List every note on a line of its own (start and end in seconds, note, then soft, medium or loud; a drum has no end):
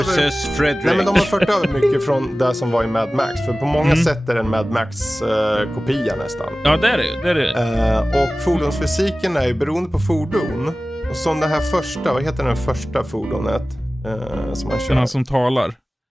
0.06 0.59 C2 medium
0.06 0.98 G4 medium
0.06 0.98 G5 medium
0.43 0.59 F3 medium
0.43 0.59 A#3 medium
0.43 0.60 D#4 medium
0.61 1.14 D2 medium
0.98 1.14 G3 medium
0.98 1.14 A#3 medium
0.98 1.15 C#4 medium
0.98 1.17 F4 medium
0.98 1.19 F5 medium
1.16 1.69 A2 medium
1.16 1.53 D#4 medium
1.16 1.55 D#5 medium
1.52 1.72 C4 medium
1.52 1.74 C5 medium
1.70 2.24 A#2 medium
1.70 2.09 G3 medium
1.70 2.11 G4 medium
2.07 2.27 D#3 medium
2.07 2.29 D#4 medium
2.25 2.78 D3 medium
2.25 2.63 F3 medium
2.25 2.65 F4 medium
2.62 2.82 A#3 medium
2.62 2.84 A#4 medium
2.79 3.33 C3 medium
2.79 3.17 C#4 medium
2.79 3.18 C#5 medium
3.17 3.38 F4 medium
3.17 3.37 F5 loud
3.34 3.53 G2 medium
3.34 3.91 E4 medium
3.34 3.90 E5 medium
3.53 3.70 F2 medium
3.71 3.88 D2 medium
3.71 3.88 F3 medium
3.71 3.88 B3 medium
3.71 3.89 D4 medium
3.90 4.43 B2 medium
4.44 4.97 G2 medium
4.44 4.78 D#3 medium
4.44 4.78 A#3 medium
4.44 4.78 D4 medium
5.00 5.53 D2 medium
5.00 5.56 C4 medium
5.00 5.57 C5 medium
5.53 6.08 A#1 medium
5.53 5.87 D#3 medium
5.53 5.94 A#3 medium
5.53 5.88 A#3 soft
5.53 5.88 D4 medium
5.53 5.94 A#4 medium
5.92 6.13 D4 medium
5.92 6.12 D5 medium
6.09 6.62 G1 medium
6.09 6.48 A#3 medium
6.09 6.47 A#4 medium
6.48 7.23 C4 medium
6.48 7.24 C5 medium
6.64 7.17 C2 medium
6.64 6.98 F3 soft
6.64 6.98 G#3 medium
6.64 6.98 D#4 medium
6.64 6.98 G4 medium
7.19 7.72 G#1 medium
7.19 7.77 D#4 medium
7.19 7.78 D#5 medium
7.74 8.27 A#1 medium
7.74 8.11 D4 medium
7.74 8.12 D5 medium
8.12 8.32 F4 medium
8.12 8.32 F5 loud
8.28 8.82 C2 medium
8.28 8.66 D4 medium
8.28 8.66 D5 medium
8.66 8.82 D#3 medium
8.66 8.82 G3 medium
8.66 8.83 D4 medium
8.66 9.35 D#4 medium
8.66 8.83 F4 medium
8.66 9.35 D#5 medium
8.84 9.37 D#2 medium
9.39 9.92 F2 medium
9.93 10.28 G2 medium
10.30 10.47 D#3 medium
10.30 10.47 G3 medium
10.30 10.52 D4 medium
10.30 10.47 D4 medium
10.30 10.47 F4 medium
10.30 10.52 D5 loud
10.30 muted upright bass stroke soft
10.48 11.02 D#2 medium
10.48 11.06 A#3 medium
10.48 11.07 A#4 medium
11.03 11.56 D2 medium
11.03 11.39 C4 medium
11.03 11.41 C5 medium
11.40 11.91 D4 medium
11.40 11.92 D5 loud
11.57 11.92 C2 medium
11.95 12.11 G3 medium
11.95 12.11 B3 medium
11.95 12.11 F4 medium
11.95 12.12 A4 medium
11.95 muted upright bass stroke soft
12.12 12.66 B1 medium
12.49 13.19 G3 medium
12.49 13.19 B3 medium
12.49 13.19 F4 medium
12.49 13.19 A4 medium
12.67 13.21 D2 medium
13.22 13.76 C2 medium
13.22 13.56 E3 medium
13.22 13.57 B3 medium
13.22 13.57 D4 medium
13.78 14.31 B1 medium
14.32 14.86 A1 medium
14.32 14.66 G3 medium
14.32 14.66 C#4 medium
14.32 14.67 F4 medium
14.70 14.91 C4 medium
14.70 14.91 C5 loud
14.88 14.99 C2 medium
14.88 14.99 A3 medium
14.88 14.99 A4 medium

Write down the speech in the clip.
versus Fredrik. Nej men de har fört över mycket från det som var i Mad Max. För på många Mm. sätt är det en Mad Max-kopia nästan. Ja, det är det ju. Det är det. Eh, och fordonsfysiken är ju beroende på fordon. Och som det här första, vad heter den första fordonet? eh, som man kör? Den som talar.